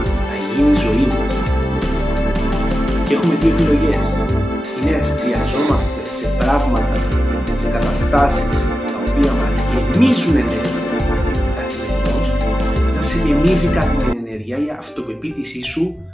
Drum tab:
HH |x-o-xxx-x-xxxxxx|xxxxx-x-x-ox-o-x|x-o-xxx-x-x-x-xx|x-xxx-x-xxx-x-x-|
SD |----o--o--o--ooo|ooooo-----------|----o--o----o---|----o------oo---|
BD |o-------o-------|--------o--o----|o-------o----oo-|o---------o---oo|

HH |x-o-xxx-x-x-x-xx|
SD |----o--o----o---|
BD |o-------o----oo-|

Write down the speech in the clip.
θα γίνει η ζωή μας. Και έχουμε δύο επιλογές. Είναι να εστιαζόμαστε σε πράγματα, σε καταστάσεις τα οποία μας γεμίζουν ενέργεια καθημερινώς και όταν σε γεμίζει κάτι με ενέργεια η αυτοπεποίθησή σου